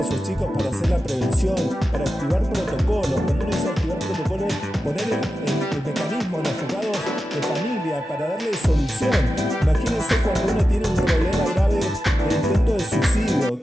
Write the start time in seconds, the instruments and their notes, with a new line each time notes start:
Already playing: string section E4 B4 A5
0.00 tine electric piano A3 B3 D4 E4
0.10 slap bass G2, open hi-hat
0.35 slap bass G1
0.48 tine electric piano A3 B3 D4 E4
0.59 slap bass G2, open hi-hat
0.72 slap bass G2
0.83 slap bass A1, tine electric piano G3 B3 C4 E4, string section B4 G5, kick, snare, shaker
0.97 shaker
1.08 slap bass A2, open hi-hat, shaker
1.21 slap bass A2, tine electric piano G3 B3 C4 E4, snare, shaker
1.33 slap bass A1, kick, shaker
1.46 shaker
1.57 slap bass A2, tine electric piano G3 B3 C4 E4, snare, open hi-hat, shaker
1.70 horn section G3 G4, shaker
1.81 slap bass D2, string section E4 C5, kick, snare, shaker
1.94 tine electric piano G3 A3 C4 E4, cross-stick, shaker
2.06 slap bass A1, open hi-hat, shaker
2.19 horn section E3 E4, muted slap bass stroke, shaker
2.30 slap bass D2, horn section E3 E4, kick, shaker
2.43 tine electric piano G3 A3 C4 E4, shaker
2.54 slap bass A1, snare, open hi-hat, shaker
2.67 slap bass A1, cross-stick, shaker
2.79 slap bass E2, tine electric piano F#3 A3 B3 D4, string section F#4 D5 A5, kick, snare, shaker
2.92 shaker
3.03 slap bass E1, open hi-hat, shaker
3.16 slap bass E1, tine electric piano F#3 A3 B3 D4, shaker
3.28 kick, shaker
3.41 cross-stick, shaker
3.52 slap bass E1, tine electric piano F#3 A3 B3 D4, snare, open hi-hat, shaker
3.65 horn section D3 D4, shaker
3.76 slap bass G1, horn section D3 D4, string section E4 B4 A5, kick, snare, shaker
3.89 tine electric piano E3 A3 B3 D4, shaker
4.01 slap bass G2, open hi-hat, shaker
4.14 muted slap bass stroke, snare, shaker
4.25 slap bass G1, kick, shaker
4.38 tine electric piano E3 A3 B3 D4, shaker
4.49 slap bass G2, snare, open hi-hat, shaker
4.62 slap bass G2, shaker
4.74 slap bass A1, tine electric piano G3 B3 C4 E4, string section G5, kick, snare, shaker
4.87 shaker
4.98 slap bass A2, snare, open hi-hat, shaker
5.11 slap bass A2, tine electric piano G3 B3 C4 E4, shaker
5.23 slap bass A1, kick, snare, shaker
5.36 shaker
5.47 slap bass A2, tine electric piano G3 B3 C4 E4, snare, open hi-hat, shaker
5.60 horn section G3 G4, shaker
5.72 slap bass D2, string section E4 C5 G5, kick, snare, shaker
5.84 tine electric piano G3 A3 C4 E4, shaker
5.96 slap bass A1, horn section G3 G4, snare, open hi-hat, shaker
6.09 horn section G3 G4, muted slap bass stroke, shaker
6.20 slap bass D2, kick, snare, shaker
6.33 tine electric piano G3 A3 C4 E4, shaker
6.45 slap bass A1, snare, open hi-hat, shaker
6.58 slap bass A1, shaker
6.69 slap bass E2, tine electric piano F#3 A3 B3 D4, string section F#4 D5 A5, kick, snare, shaker
6.82 snare, shaker
6.94 slap bass E1, horn section E3 E4, snare, open hi-hat, shaker
7.06 slap bass E1, tine electric piano F#3 A3 B3 D4, snare, shaker
7.18 kick, snare, shaker
7.31 snare, shaker
7.42 slap bass E1, tine electric piano F#3 A3 B3 D4, snare, open hi-hat, shaker
7.55 snare, shaker
7.67 string section E4 B4
8.40 snare
8.53 snare
8.64 slap bass A1, tine electric piano G3 B3 C4 E4, string section B4 G5, kick, crash, shaker
8.77 shaker
8.89 slap bass A2, open hi-hat, shaker
9.01 slap bass A2, tine electric piano G3 B3 C4 E4, shaker
9.13 slap bass A1, kick, clap, shaker
9.26 shaker
9.37 slap bass A2, tine electric piano G3 B3 C4 E4, open hi-hat, shaker
9.50 horn section G3 G4, shaker
9.62 slap bass D2, string section E4 C5, kick, shaker
9.74 tine electric piano G3 A3 C4 E4, cross-stick, shaker
9.86 slap bass A1, open hi-hat, shaker
9.99 horn section E3 E4, muted slap bass stroke, shaker
10.10 slap bass D2, horn section E3 E4, tine electric piano G3 A3 C4 E4, kick, clap, shaker
10.23 tine electric piano G3 A3 C4, shaker
10.24 tine electric piano E4, shaker
10.35 slap bass A1, open hi-hat, shaker
10.48 slap bass A1, tine electric piano G3 A3 C4 F#4, cross-stick, shaker
10.59 tine electric piano A3, string section F#4 D5 A5, kick, shaker
10.72 shaker
10.84 slap bass E1, cross-stick, open hi-hat, shaker
10.96 slap bass E1, tine electric piano F#3 A3 B3, shaker
10.97 tine electric piano D4, shaker
11.08 kick, clap, shaker
11.21 cross-stick, shaker
11.33 slap bass E1, tine electric piano F#3 A3 B3 D4, open hi-hat, shaker
11.46 horn section D3 D4, shaker
11.57 slap bass G1, horn section D3 D4, string section E4 B4, kick, shaker
11.70 tine electric piano E3 A3 B3 D4, shaker
11.81 slap bass G2, open hi-hat, shaker
11.94 muted slap bass stroke, shaker
12.05 slap bass G1, tine electric piano E3 A3 B3 D4, kick, clap, shaker
12.19 tine electric piano E3 A3 B3 D4, shaker
12.30 slap bass G2, open hi-hat, shaker
12.43 slap bass G2, tine electric piano E3 A3 B3 E4, shaker
12.54 slap bass A1, tine electric piano B3 C4 E4, string section G5, kick, shaker
12.67 shaker
12.79 slap bass A2, open hi-hat, shaker
12.92 slap bass A2, tine electric piano G3 B3 C4 E4, shaker
13.03 slap bass A1, kick, clap, shaker
13.16 shaker
13.27 slap bass A2, tine electric piano G3 B3 C4 E4, open hi-hat, shaker
13.41 horn section G3 G4, shaker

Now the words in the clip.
esos chicos para hacer la prevención, para activar protocolos. Cuando uno dice activar protocolos es poner en, el mecanismo en los juzgados de familia para darle solución. Imagínense cuando uno tiene un problema grave de intento de suicidio.